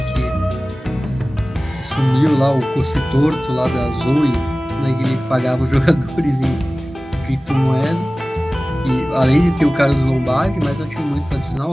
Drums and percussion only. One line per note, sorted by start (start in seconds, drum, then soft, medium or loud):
0.00 closed hi-hat soft
0.16 kick loud
0.16 closed hi-hat medium
0.51 closed hi-hat medium
0.69 closed hi-hat soft
0.86 kick medium
1.04 mid tom medium
1.21 mid tom medium
1.39 kick medium
1.56 kick loud
1.56 crash medium
1.91 closed hi-hat medium
2.08 closed hi-hat soft
2.26 snare loud
2.26 closed hi-hat medium
2.61 closed hi-hat soft
2.78 closed hi-hat soft
2.94 kick medium
2.94 closed hi-hat medium
3.30 closed hi-hat medium
3.64 snare loud
3.64 closed hi-hat medium
3.82 kick medium
3.99 closed hi-hat medium
4.17 closed hi-hat soft
4.34 kick loud
4.34 closed hi-hat medium
4.69 closed hi-hat medium
5.03 snare loud
5.03 closed hi-hat medium
5.39 snare soft
5.39 closed hi-hat medium
5.73 kick medium
5.73 closed hi-hat medium
6.08 closed hi-hat medium
6.43 snare loud
6.43 closed hi-hat medium
6.61 kick medium
6.78 closed hi-hat medium
6.96 closed hi-hat soft
7.13 kick loud
7.13 closed hi-hat medium
7.48 closed hi-hat medium
7.65 closed hi-hat soft
7.82 snare loud
7.82 closed hi-hat medium
8.18 closed hi-hat medium
8.34 closed hi-hat soft
8.52 kick medium
8.52 closed hi-hat medium
8.87 closed hi-hat medium
9.22 snare loud
9.22 closed hi-hat medium
9.40 kick medium
9.57 closed hi-hat medium
9.75 closed hi-hat soft
9.92 kick loud
9.92 closed hi-hat medium
10.27 closed hi-hat medium
10.45 kick medium
10.61 snare loud
10.61 closed hi-hat medium
10.96 open hi-hat medium
11.31 kick medium
11.31 closed hi-hat medium